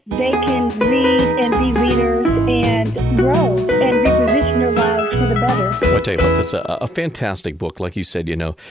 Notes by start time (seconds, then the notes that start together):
0.11 E2 E3 B3 D#4 G#4, brush sweep
0.33 B3 G#4
0.46 E3 B3 D#4 G#4, snare, hi-hat pedal
0.70 snare
0.81 E2 E3 B3 D#4 G#4 B4, brush sweep
1.03 D#4 B4
1.18 D#2 E3 B3 D#4 G#4, snare, hi-hat pedal
1.42 snare
1.52 C#2 C#3 E3 B3 C#4 G#4, brush sweep
1.75 B3 G#4, snare
1.88 C#3 E3 B3 C#4 F#4 G#4, snare, hi-hat pedal
2.24 G#1 C#3 E3 G#3 B3 C#4 E4 G#4, brush sweep
2.61 A1 C#3 E3 B3 C#4 G#4, snare, hi-hat pedal
2.85 snare
2.97 B1 B2 F#3 A3 D#4 F#4, brush sweep
3.19 A3 F#4
3.33 B2 F#3 A3 D#4 F#4, snare, hi-hat pedal
3.57 snare
3.69 C#2 B2 F#3 A3 D#4 F#4 B4, brush sweep
3.92 D#4 B4
4.05 D#2 B2 F#3 A3 D#4 F#4 D#5, snare, hi-hat pedal
4.28 G#4 E5, snare
4.40 E2 E3 B3 C#4 G#4, brush sweep
4.76 E3 B3 C#4 G#4 F#5, snare, hi-hat pedal
4.99 E5
5.11 B1 E3 B3 C#4 G#4 F#5, brush sweep
5.36 E5
5.47 E3 B3 C#4 G#4 E5, snare, hi-hat pedal
5.72 snare
5.83 E2 E3 B3 C#4 E4 G#4 B4 E5, kick, snare
6.18 E2 E3 B3 C#4 E4 G#4 B4 E5, kick, snare, crash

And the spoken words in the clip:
they can lead and be leaders and grow and reposition their lives for the better. I tell you what this is a, a, fantastic book. Like you said you know